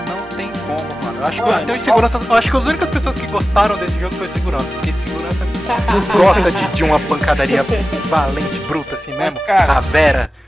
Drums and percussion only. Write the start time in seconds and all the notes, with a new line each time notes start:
0.07 snare, closed hi-hat
0.19 closed hi-hat
0.31 open hi-hat
0.43 closed hi-hat
0.55 snare, closed hi-hat
0.66 closed hi-hat
0.78 open hi-hat
0.90 closed hi-hat
1.02 snare, closed hi-hat
1.26 open hi-hat
1.38 closed hi-hat
1.50 snare, closed hi-hat
1.74 open hi-hat
1.85 closed hi-hat
1.97 kick, snare, closed hi-hat, shaker
2.09 closed hi-hat
2.21 snare, open hi-hat, shaker
2.33 closed hi-hat, shaker
2.45 kick, snare, closed hi-hat, shaker
2.57 closed hi-hat
2.69 snare, open hi-hat, shaker
2.81 closed hi-hat, shaker
2.93 kick, snare, closed hi-hat, shaker
3.16 snare, open hi-hat, shaker
3.28 closed hi-hat, shaker
3.40 kick, snare, closed hi-hat, shaker
3.64 snare, open hi-hat, shaker
3.76 closed hi-hat, shaker
3.88 kick, snare, closed hi-hat, shaker
4.00 closed hi-hat
4.12 snare, open hi-hat, shaker
4.24 closed hi-hat, shaker
4.35 kick, snare, closed hi-hat, shaker
4.47 closed hi-hat
4.59 snare, open hi-hat, shaker
4.71 closed hi-hat, shaker
4.83 kick, snare, closed hi-hat, shaker
5.07 snare, open hi-hat, shaker
5.19 closed hi-hat, shaker
5.31 kick, snare, closed hi-hat, shaker
5.54 snare, open hi-hat, shaker
5.66 closed hi-hat, shaker
5.78 kick, snare, closed hi-hat, shaker
5.90 snare, closed hi-hat
6.02 snare, open hi-hat, shaker
6.14 snare, closed hi-hat, shaker
6.26 kick, snare, closed hi-hat, shaker
6.38 snare, closed hi-hat
6.50 snare, open hi-hat, shaker
6.62 snare, closed hi-hat, shaker
6.73 kick, snare, closed hi-hat, shaker
6.85 snare
6.97 snare, open hi-hat, shaker
7.09 snare, closed hi-hat, shaker
7.21 kick, snare, closed hi-hat, shaker
7.33 snare
7.45 snare, open hi-hat, shaker
7.57 snare, closed hi-hat, shaker
7.69 kick, snare, closed hi-hat, shaker
7.81 snare, closed hi-hat
7.93 snare, open hi-hat, shaker
8.04 snare, closed hi-hat, shaker
8.16 kick, snare, closed hi-hat, shaker
8.28 snare, closed hi-hat
8.40 snare, open hi-hat, shaker
8.52 snare, closed hi-hat, shaker
9.59 kick, closed hi-hat, crash, shaker
9.71 closed hi-hat
9.83 open hi-hat, ride, shaker
9.95 closed hi-hat, shaker
10.07 kick, clap, closed hi-hat, shaker
10.19 closed hi-hat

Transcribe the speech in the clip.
Não tem como, mano. Eu acho que Mano, até os seguranças. Eu acho que as únicas pessoas que gostaram desse jogo foi o segurança. Porque segurança gosta de, de uma pancadaria valente, bruta assim Mas, mesmo. cara- A Vera,